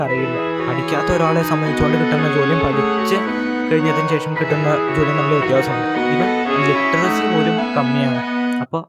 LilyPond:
<<
  \new Staff \with { instrumentName = "Violin" } { \time 2/4 \key e \major \tempo 4 = 112 e''4 gis''4~ | gis''4 fis''4~ | fis''4 fis''4 | fis''4. r8 |
e''4 e''4 | fis''2 | e''2 | gis''4 fis''8 r8 | }
  \new Staff \with { instrumentName = "Violin" } { \time 2/4 \key e \major b'4 cis''4 | b'4 dis''4 | cis''4 cis''4 | b'4 cis''8 b'8 |
gis'4 cis''4 | b'4 dis''4 | cis''4 fis''4 | e''4 dis''8 r8 | }
  \new Staff \with { instrumentName = "Cello" } { \time 2/4 \key e \major b'16 a'16 gis'8 fis'16 e'16 gis'8 | fis'16 fis'16 dis'8 fis'8 a'8 | gis'8. a'16 gis'8 fis'16 e'16 | dis'4 r4 |
b'16 a'16 gis'8 fis'16 e'16 gis'8 | fis'16 fis'16 dis'8 fis'8 a'8 | gis'16 fis'16 e'8 dis'8 cis'8 | b4. r8 | }
  \new Staff \with { instrumentName = "Viola" } { \time 2/4 \key e \major e2 | dis4 b4 | cis'4 a4 | b4 dis8 r8 |
e2 | dis4 b4 | cis'4 a4 | b4 b8 r8 | }
>>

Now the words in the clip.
അറിയില്ല. പഠിക്കാത്ത ഒരാളെ സംബന്ധിച്ചുകൊണ്ട് കിട്ടുന്ന ജോലിയും പഠിച്ച് കഴിഞ്ഞതിന് ശേഷം കിട്ടുന്ന ജോലിയും തമ്മിൽ വ്യത്യാസമുണ്ട്. ഈവൻ ലിറ്ററസി പോലും കമ്മിയാണ്. അപ്പോൾ